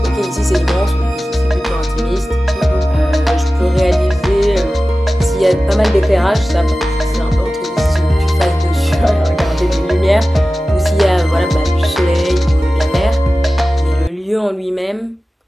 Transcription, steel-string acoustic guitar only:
Already playing: A#3 D#4
0.05 C3 A#4
0.36 D#4
0.69 A#4
1.01 A#3
1.33 D#4
1.65 A#4
1.98 A#3
2.30 A#4
2.62 C#3 A#4
2.96 D#4
3.27 A#4
3.59 A#3
3.91 D#4
4.24 A#4
4.55 A#3
4.89 A#4
5.20 C#3 A#4
5.53 D#4
5.86 A#4
6.18 A#3
6.49 D#4
6.81 A#4
7.14 A#3
7.45 A#4
7.77 D#3 A#4
8.10 G4
8.42 A#4
8.75 C#4
9.08 G4
9.40 A#4
9.73 C#4
10.04 A#4
10.36 D#3 A#4
10.69 G4
11.01 A#4
11.33 C#4
11.66 F4
11.84 G4
11.98 A#4
12.30 C#4
12.62 A#4
12.94 C#3 A#4
13.26 F4
13.59 A#4
13.91 D#4

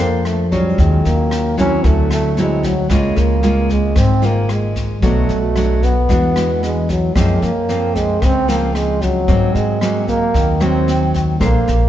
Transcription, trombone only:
0.00 A#3
0.26 A3
0.54 G3
0.81 G#3
1.05 A#3
1.59 C#4
1.86 A3
2.13 A3
2.40 G#3
2.65 F#3
2.91 G#3
3.18 A#3
3.72 G#3
3.98 C4
4.25 A#3
4.52 G#3
5.04 A3
5.84 B3
6.64 G#3
6.91 F#3
7.16 G#3
7.43 A#3
7.96 G#3
8.24 C4
8.49 A#3
8.76 G#3
9.02 F#3
9.55 G#3
10.09 A#3
10.62 C4
11.43 A#3

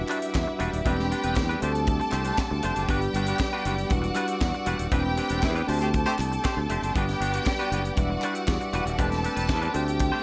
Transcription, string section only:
Already playing: E4 E5
0.85 G4 G5
1.61 A4 A5
2.89 G4 G5
3.90 F#4 F#5
4.91 G4 G5
5.68 A4 A5
6.95 G4 G5
7.97 F#4 F#5
8.98 A4 A5
9.73 G4 G5

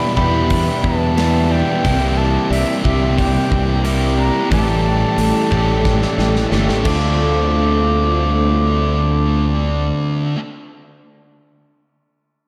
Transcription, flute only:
Already playing: B5
0.16 B5
0.82 A5
1.52 G5
2.17 A5
2.51 E5
2.84 E5
3.18 G5
4.19 A#5
4.52 A5
6.85 D6

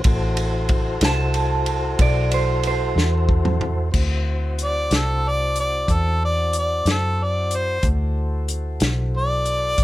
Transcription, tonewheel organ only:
0.05 E4 F#4 A4 C5
3.91 C4 E4 F#4 C5
7.85 E4 F#4 A4 C5

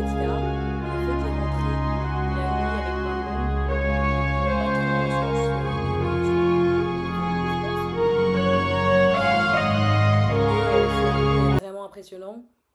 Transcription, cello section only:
Already playing: C#2
0.82 C#2
2.01 C#2
3.28 C#2
4.48 C#2
5.63 F2
6.81 F2
7.97 F#2
9.15 G#2
10.33 C#3

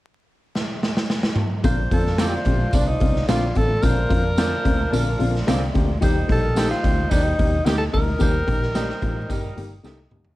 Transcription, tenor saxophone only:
1.93 A4
2.28 G4
2.35 F4
2.76 D4
2.88 D#4
3.28 F4
3.57 A4
3.83 A#4
6.32 A4
6.71 F4
7.11 D4
7.24 D#4
7.65 G4
7.78 A4
7.94 A#4

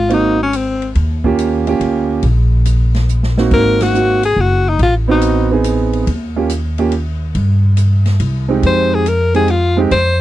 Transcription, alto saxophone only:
Already playing: F4
0.14 D#4
0.43 C#4
0.56 C4
3.53 A#4
3.83 F#4
4.25 G#4
4.40 F#4
4.69 D#4
4.83 F4
5.11 D#4
8.67 C5
8.95 G#4
9.08 A#4
9.36 G#4
9.50 F4
9.92 C5

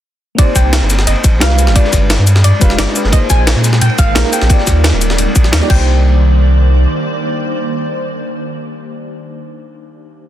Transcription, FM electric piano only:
0.35 A#3 C4 D#4
0.40 G4 C5
1.39 G#3 D4 F4 G4 B4
1.72 G#3 D4 F4
1.77 G4 B4
2.60 G#3 D4 F4 G4 F5
2.94 G#3 D4 F4 G4 B4
3.09 A#3 D#4 F4
3.14 G#4 C5
4.14 A#3 D#4 F4 G#4 A#4
4.46 A#3 D#4 F4
4.52 G4 D5
5.59 A#3 D#4 F4 G4 D5
5.65 A#3 D4
5.70 D#4 G4
5.75 C5

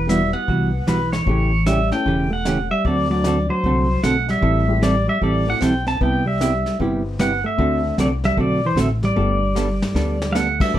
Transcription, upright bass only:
Already playing: E1
0.48 C2
0.87 B1
1.27 A1
2.06 E1
2.85 D2
3.64 C2
4.03 B1
4.42 A1
5.22 A1
5.61 B1
6.01 C2
6.80 G1
7.58 D2
7.98 C2
8.37 B1
8.76 A1
9.16 G1
9.95 D2
10.74 G1

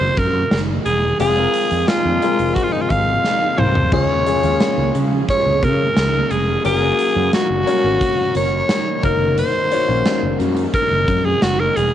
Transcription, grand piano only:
Already playing: A#3 D#4 F#4 A#4
1.20 G#3 C4 F4 G#4
1.37 G#3 C4 F4 A#4
2.22 G#3 C4 F4 A#4
3.92 C#3 G#3 C#4 F4 G#4
4.26 G#3 C#4 F4 G#4
4.43 G#3 C#4 F4 G#4
6.64 A#3 C#4 F#4 A#4
6.81 A#3 C#4 F#4 A#4
7.66 A#3 C#4 F#4 C#5
9.03 A#3 D#4 F#4 A#4
9.71 A#3 D#4 F#4 C#5
9.88 A#3 C#4 D#4 F#4

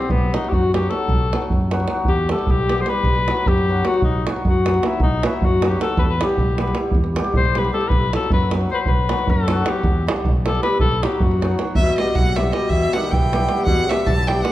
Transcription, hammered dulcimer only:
Already playing: G3
0.34 F#3 B3 D#4 F#4
0.73 F#3 B3 D#4 F#4
0.91 F#3 B3 D#4 F#4
1.33 F#3 B3 D#4 F#4
1.72 F#3 B3 D#4 F#4
1.88 F#3 B3 D#4 F#4
2.31 G3 B3 E4 G4
2.69 G3 B3 E4 G4
2.89 G3 B3 E4 G4
3.29 F#3 B3 D#4 F#4
3.69 F#3 B3 D#4 F#4
3.86 F#3 B3 D#4 F#4
4.26 F#3 B3 D#4 F#4
4.65 F#3 B3 D#4 F#4
4.82 F#3 B3 D#4 F#4
5.24 F#3 B3 D#4 F#4
5.63 F#3 B3 D#4 F#4
5.79 F#3 B3 D#4 F#4
6.21 G3 B3 E4 G4
6.59 G3 B3 E4 G4
6.76 G3 B3 E4 G4
7.17 G3 B3 E4 G4
7.57 G3 B3 E4 G4
7.73 G3 B3 E4 G4
8.16 F#3 B3 D#4 F#4
8.52 F#3 B3 D#4 F#4
8.70 F#3 B3 D#4 F#4
9.11 F#3 B3 D#4 F#4
9.50 F#3 B3 D#4 F#4
9.66 F#3 B3 D#4 F#4
10.07 G3 B3 E4 G4
10.46 G3 B3 E4 G4
10.63 G3 B3 E4 G4
11.02 F#3 B3 D#4 F#4
11.41 F#3 B3 D#4 F#4
11.58 F#3 B3 D#4 F#4
11.98 G3 B3 E4 G4
12.37 G3 B3 E4 G4
12.54 G3 B3 E4 G4
12.95 G3 B3 E4 G4
13.32 G3 B3 E4 G4
13.49 G3 B3 E4 G4
13.90 G3 B3 E4 G4
14.29 G3 B3 E4 G4
14.46 G3 B3 E4 G4

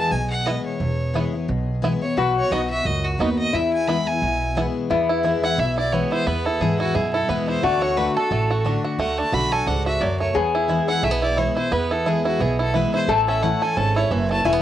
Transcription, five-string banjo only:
0.47 B3 E4
1.15 B3 E4
1.84 B3 E4
2.52 B3 D#4 F#4
3.20 B3 D#4 F#4
3.89 B3 E4
4.57 B3 E4
4.90 B3
5.09 E4
5.24 E4
5.43 E4
5.59 E4
5.78 E4
5.93 B3
6.12 E4
6.27 B3
6.46 E4
6.61 E4
6.80 E4
6.95 E4
7.14 E4
7.29 B3
7.48 E4
7.63 A3
7.82 F#4
7.97 D4
8.17 A4
8.32 A3
8.50 F#4
8.66 D4
8.84 F#4
8.99 A3
9.19 D4
9.33 F#4
9.52 A4
9.67 D4
9.86 F#4
10.02 F#3
10.20 A3
10.36 B3
10.55 E4
10.70 E4
10.89 E4
11.04 A3
11.11 B3
11.22 E4
11.38 E4
11.57 E4
11.72 B3
11.91 E4
12.06 E4
12.25 E4
12.40 B3
12.59 E4
12.74 E4
12.94 E4
13.09 A3
13.28 C#4
13.43 E4
13.62 A4
13.77 C#4
13.96 E4
14.11 E3
14.31 A3
14.45 A3
14.53 B3

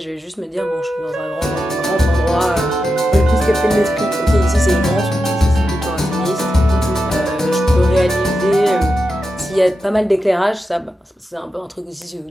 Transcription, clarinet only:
0.57 B4
1.14 C#5
1.70 D5
2.27 B4
2.55 A4
2.83 C5
3.41 D5
3.97 E5
4.54 D5
4.83 C#5
6.19 F#5
6.26 E5
7.12 D5
7.27 C#5
7.40 B4
7.96 C#5
8.09 D5
8.52 F#5
9.10 E5
9.22 D5

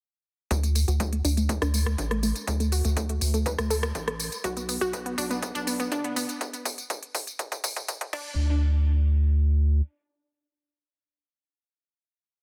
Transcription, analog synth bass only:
0.51 D2
0.88 D2
1.25 D2
1.62 D2
1.98 A1
2.48 D2
2.85 D2
3.21 D2
3.58 D2
3.95 A1
4.44 B1
4.81 B1
5.18 B1
5.55 B1
5.92 F#1
8.13 D2

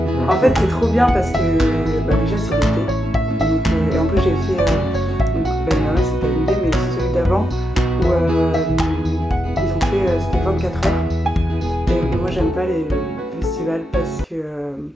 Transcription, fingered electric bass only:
Already playing: E2
0.47 E1
0.57 E2
0.83 E2
1.09 E1
1.34 F#1
1.60 G#1
1.85 G#1
2.12 A1
2.52 A1
2.63 A2
2.88 A1
3.14 A2
3.39 A1
3.66 E2
3.91 E1
4.17 F#1
4.58 F#1
4.68 F#2
4.93 F#1
5.20 A1
5.44 B1
5.71 A1
5.97 B1
6.22 B1
6.64 B1
6.74 B2
7.00 B1
7.25 F#2
7.51 B1
7.77 B1
8.02 E2
8.69 B1
8.80 E2
9.05 E2
9.31 E1
9.56 F#1
9.82 G#1
10.07 F#1
10.33 E1
10.74 E1
10.84 E2
11.10 E2
11.36 E2
11.62 E1
12.03 B1
12.13 F#1
12.29 E1

